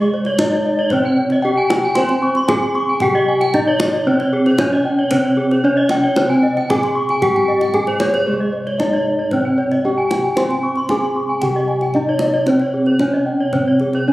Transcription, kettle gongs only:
0.00 3.00 C2 medium
0.00 0.35 C3 soft
0.00 1.40 G#4 soft
0.40 0.48 C#4 soft
1.44 1.52 C#4 soft
1.97 3.50 C5 soft
2.49 2.57 C#4 soft
3.01 4.55 C3 soft
3.54 3.62 C#4 soft
4.07 5.60 C4 medium
4.58 4.66 C#4 soft
5.12 6.65 C3 medium
5.65 5.73 C#4 soft
6.17 7.70 C4 medium
6.70 6.78 C#4 soft
7.21 8.75 G#2 medium
7.74 7.82 C#4 soft
8.26 9.80 G#4 soft
8.32 11.40 C2 medium
8.79 8.87 C#4 soft
9.84 9.92 C#4 soft
10.37 11.90 C5 medium
10.90 10.98 C#4 soft
11.42 12.96 C3 medium
11.95 12.03 C#4 soft
12.47 14.04 C4 medium
12.99 13.07 C#4 soft
13.53 14.12 C3 medium
14.07 14.12 C#4 soft

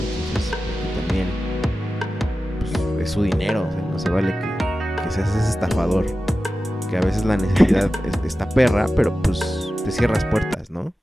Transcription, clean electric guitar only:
4.06 4.22 D#4 medium
4.23 4.42 D#4 medium
4.23 4.42 F#4 medium
4.43 4.59 G#4 medium
4.60 4.79 F#4 medium
4.60 4.79 A#4 medium
4.80 5.68 D#4 medium
4.80 5.67 F#4 medium
9.99 10.15 D#4 medium
10.16 10.35 D#4 medium
10.16 10.35 F#4 medium
10.36 10.52 G#4 medium

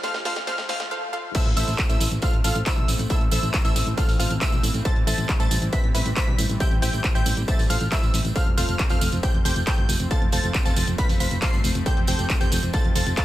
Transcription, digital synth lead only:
0.03 0.18 F6 loud
0.25 0.40 F6 loud
0.47 0.62 F6 loud
0.69 0.83 F6 loud
1.35 1.49 E6 loud
1.57 1.78 E6 loud
1.90 2.11 E6 medium
2.22 2.37 F6 medium
2.44 2.59 F6 medium
2.66 2.95 E6 loud
3.10 3.24 E6 loud
3.32 3.53 E6 medium
3.65 3.86 E6 loud
3.97 4.12 F6 medium
4.19 4.34 F6 medium
4.42 4.70 E6 loud
4.85 4.99 A6 loud
5.07 5.28 A6 loud
5.40 5.61 A6 medium
5.73 5.87 B6 medium
5.95 6.09 B6 medium
6.17 6.45 B6 loud
6.60 6.75 G6 loud
6.82 7.04 G6 loud
7.15 7.36 G6 medium
7.48 7.62 A6 medium
7.70 7.84 F6 medium
7.92 8.20 E6 loud
8.36 8.50 F6 loud
8.58 8.79 F6 medium
8.90 9.12 F6 medium
9.23 9.38 G6 medium
9.45 9.59 G6 medium
9.67 9.95 G6 medium
10.11 10.25 A6 loud
10.33 10.54 A6 medium
10.65 10.87 A6 medium
10.98 11.13 B6 medium
11.20 11.35 B6 medium
11.42 11.71 C7 loud
11.86 12.00 G6 loud
12.08 12.29 G6 medium
12.41 12.62 G6 loud
12.74 12.88 A6 medium
12.96 13.10 A6 medium
13.18 13.25 A6 loud

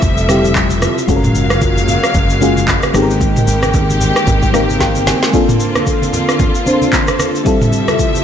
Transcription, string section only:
0.00 1.07 C3 medium
0.00 1.05 F3 medium
0.00 1.07 G3 medium
0.00 1.05 A4 medium
0.00 1.07 E5 medium
1.09 2.93 C#3 medium
1.09 2.93 F#3 medium
1.09 5.30 G#3 medium
1.09 2.93 A#3 medium
1.09 2.93 F5 medium
2.94 5.31 D#3 medium
2.94 7.42 A#3 medium
2.94 7.42 C4 medium
2.94 5.31 G4 medium
5.34 7.44 D3 medium
5.34 7.44 F4 medium
5.34 8.23 A4 medium
7.46 8.23 C3 medium
7.46 8.23 F3 medium
7.46 8.23 G3 medium
7.46 8.23 E5 medium

